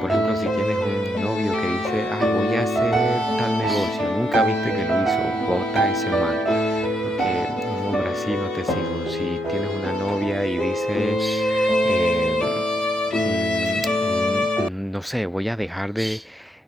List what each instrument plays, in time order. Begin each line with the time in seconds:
Already playing: upright piano B3 F#4 B4 F#5
0.10 upright piano A2 E5, violin E4
0.46 upright piano C5, violin C5
0.81 upright piano A4, violin B4
1.15 upright piano A3, violin A4
1.50 upright piano A4
1.54 violin G4
1.85 violin F#4, upright piano C5
2.20 upright piano A2 D5
2.56 upright piano D5
2.76 upright piano E5
2.91 upright piano A4 F#5, violin A4
3.28 upright piano A3
3.63 violin E4, upright piano A4 A5
3.98 violin D4, upright piano D5
4.34 upright piano A2 G5, violin E4
4.70 upright piano B4
4.90 upright piano E5
5.05 violin E4, upright piano E4 F#5
5.40 upright piano B3
5.76 upright piano E4 G5
6.12 upright piano B4 D5
6.46 upright piano A2 E5, violin A4
6.82 upright piano B4, violin B4
7.18 upright piano D4 F#5, violin A4
7.56 upright piano B3, violin A4
7.92 upright piano D4 D5, violin F#4
8.29 upright piano B4
8.68 upright piano E2 C5, violin G#4
9.06 upright piano G#4
9.44 upright piano E4 B4, violin G#4
9.84 upright piano B3, violin A4
10.21 upright piano E4, violin B4
10.58 upright piano G#4, violin C5
10.95 upright piano A2, violin C5
11.69 upright piano A3
12.41 upright piano E4 A4, violin D5
13.12 upright piano A2, violin E5
13.84 upright piano A3, violin D5
14.56 upright piano E4 F#4